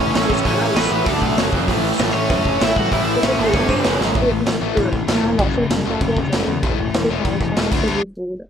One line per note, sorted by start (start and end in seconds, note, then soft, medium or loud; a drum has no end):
0.00 0.11 F#1 medium
0.00 0.13 A2 medium
0.00 0.13 E3 loud
0.00 0.14 A3 loud
0.00 0.41 C#4 medium
0.00 0.45 C#5 loud
0.13 0.25 A1 medium
0.13 0.29 A2 medium
0.13 0.29 E3 medium
0.13 0.28 A3 medium
0.13 snare loud
0.13 open hi-hat medium
0.29 0.41 A1 medium
0.29 0.43 A2 medium
0.29 0.44 E3 medium
0.29 0.45 A3 medium
0.29 kick medium
0.44 0.68 A1 medium
0.44 0.74 A2 medium
0.44 0.75 E3 loud
0.44 0.76 A3 loud
0.44 0.74 C#4 medium
0.44 0.75 C#5 medium
0.44 kick loud
0.44 open hi-hat medium
0.75 0.87 A1 loud
0.75 0.90 A2 loud
0.75 0.90 E3 medium
0.75 0.89 A3 loud
0.75 1.05 B3 medium
0.75 1.08 B4 medium
0.75 snare loud
0.75 open hi-hat medium
0.90 1.02 A1 loud
0.90 1.05 A2 medium
0.90 1.06 E3 medium
0.90 1.05 A3 loud
1.05 1.18 D2 medium
1.05 1.36 D3 loud
1.05 1.37 A3 loud
1.05 1.36 A3 medium
1.05 1.37 D4 loud
1.05 1.35 A4 medium
1.05 kick loud
1.05 open hi-hat medium
1.22 1.34 B1 medium
1.22 kick medium
1.36 1.49 F#1 medium
1.36 1.52 F#2 loud
1.36 1.52 C#3 loud
1.36 1.51 F#3 loud
1.36 snare loud
1.36 open hi-hat medium
1.52 1.64 F#1 medium
1.52 1.68 F#2 medium
1.52 1.66 C#3 medium
1.52 1.67 F#3 medium
1.52 kick medium
1.67 1.91 A1 medium
1.67 1.96 A2 loud
1.67 1.97 E3 loud
1.67 1.97 A3 loud
1.67 kick loud
1.67 open hi-hat medium
1.97 2.11 A1 medium
1.97 2.14 A2 medium
1.97 2.14 E3 medium
1.97 2.13 A3 loud
1.97 snare loud
1.97 open hi-hat medium
2.14 2.26 A1 loud
2.14 2.27 A2 medium
2.14 2.28 E3 medium
2.14 2.28 A3 loud
2.14 2.58 C#4 medium
2.14 2.62 C#5 loud
2.28 2.42 F#2 medium
2.28 2.58 A2 loud
2.28 2.59 E3 loud
2.28 2.60 A3 loud
2.28 kick loud
2.28 open hi-hat medium
2.45 2.57 F#1 medium
2.45 kick medium
2.59 2.73 A1 medium
2.59 2.76 A2 medium
2.59 2.75 E3 medium
2.59 2.74 A3 medium
2.59 2.76 E4 medium
2.59 snare loud
2.59 open hi-hat medium
2.64 2.77 E5 medium
2.75 2.88 A1 medium
2.75 2.89 A2 medium
2.75 2.90 E3 medium
2.75 2.91 A3 medium
2.75 2.91 F#4 medium
2.75 2.93 F#5 medium
2.75 kick medium
2.90 3.15 A1 medium
2.90 3.21 A2 medium
2.90 3.21 E3 loud
2.90 3.22 A3 loud
2.90 3.21 E4 medium
2.90 3.24 E5 loud
2.90 kick loud
2.90 open hi-hat medium
3.22 3.34 A1 medium
3.22 3.38 A2 loud
3.22 3.38 E3 loud
3.22 3.37 A3 loud
3.22 3.38 C#4 medium
3.22 3.40 C#5 medium
3.22 snare loud
3.22 open hi-hat medium
3.38 3.50 G#1 loud
3.38 3.53 A2 medium
3.38 3.53 E3 medium
3.38 3.53 A3 loud
3.38 3.97 C#4 medium
3.38 3.84 C#5 medium
3.53 3.65 G1 medium
3.53 3.83 G2 loud
3.53 3.84 D3 loud
3.53 3.84 G3 loud
3.53 kick loud
3.53 open hi-hat medium
3.69 3.80 G1 medium
3.69 kick medium
3.83 3.96 F#1 medium
3.83 4.00 F#2 medium
3.83 3.99 C#3 loud
3.83 3.98 F#3 loud
3.83 3.97 B4 medium
3.83 snare loud
3.83 open hi-hat medium
4.00 4.15 G#1 medium
4.00 4.15 F#2 medium
4.00 4.14 C#3 medium
4.00 4.14 F#3 medium
4.00 snare medium
4.15 4.25 A1 medium
4.15 4.30 A2 medium
4.15 4.30 E3 medium
4.15 4.31 A3 loud
4.15 kick loud
4.15 crash medium
4.30 4.40 A1 medium
4.30 4.45 A2 medium
4.30 4.45 E3 medium
4.46 4.56 A1 medium
4.46 4.60 A2 medium
4.46 4.60 E3 medium
4.46 snare loud
4.46 crash medium
4.61 4.71 A1 medium
4.61 4.76 A2 medium
4.61 4.76 E3 medium
4.61 4.77 A3 medium
4.77 4.87 A1 medium
4.77 4.91 A2 medium
4.77 4.91 E3 medium
4.77 kick loud
4.77 crash medium
4.92 5.02 A1 medium
4.92 5.06 A2 medium
4.92 5.07 E3 medium
4.92 kick medium
5.07 5.18 A1 medium
5.07 5.22 A2 medium
5.07 5.23 E3 medium
5.07 5.23 A3 loud
5.07 snare loud
5.07 crash medium
5.23 5.33 E1 medium
5.23 5.38 A2 medium
5.23 5.38 E3 medium
5.38 5.49 F#1 medium
5.38 5.53 F#2 medium
5.38 5.53 C#3 loud
5.38 5.54 F#3 loud
5.38 kick loud
5.38 crash medium
5.54 5.64 F#1 medium
5.54 5.68 F#2 medium
5.54 5.69 C#3 medium
5.70 5.80 F#1 medium
5.70 5.84 F#2 medium
5.70 5.84 C#3 medium
5.70 snare loud
5.70 crash medium
5.85 5.96 F#1 medium
5.85 6.00 F#2 medium
5.85 6.00 C#3 medium
5.85 6.00 F#3 loud
6.01 6.11 F#1 medium
6.01 6.15 F#2 medium
6.01 6.15 C#3 medium
6.01 kick loud
6.01 crash medium
6.16 6.26 E1 medium
6.16 6.31 F#2 medium
6.16 6.31 C#3 medium
6.16 kick medium
6.32 6.42 F#1 medium
6.32 6.47 F#2 medium
6.32 6.47 C#3 loud
6.32 6.48 F#3 medium
6.32 snare loud
6.32 crash medium
6.48 6.57 E2 medium
6.48 6.62 F#2 medium
6.48 6.62 C#3 medium
6.63 6.73 E1 medium
6.63 6.78 A2 medium
6.63 6.78 E3 medium
6.63 6.78 A3 loud
6.63 kick loud
6.63 crash medium
6.78 6.88 E1 medium
6.78 6.93 A2 medium
6.78 6.93 E3 medium
6.94 7.04 E1 medium
6.94 7.08 A2 medium
6.94 7.09 E3 loud
6.94 snare loud
6.94 crash medium
7.09 7.19 E1 loud
7.09 7.24 A2 loud
7.09 7.24 E3 medium
7.09 7.25 A3 loud
7.24 7.34 E1 medium
7.24 7.39 A2 medium
7.24 7.39 E3 medium
7.24 kick loud
7.24 crash medium
7.40 7.50 E1 medium
7.40 7.54 A2 medium
7.40 7.55 E3 medium
7.40 kick medium
7.56 7.66 E1 medium
7.56 7.71 A2 medium
7.56 7.71 E3 loud
7.56 7.71 A3 medium
7.56 snare loud
7.56 crash medium
7.71 7.82 D2 medium
7.71 7.85 D3 medium
7.71 7.86 A3 medium
7.71 7.87 D4 medium
7.71 kick loud
7.71 crash loud
7.87 7.97 D2 medium
7.87 8.01 D3 medium
7.87 8.01 A3 loud
7.87 8.02 D4 loud
7.87 crash medium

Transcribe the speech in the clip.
一些材料的实验，然后我们也会去除掉。嗯，就非常因为能落地。对然而老师的评价标准又是非常为商业设计服务的。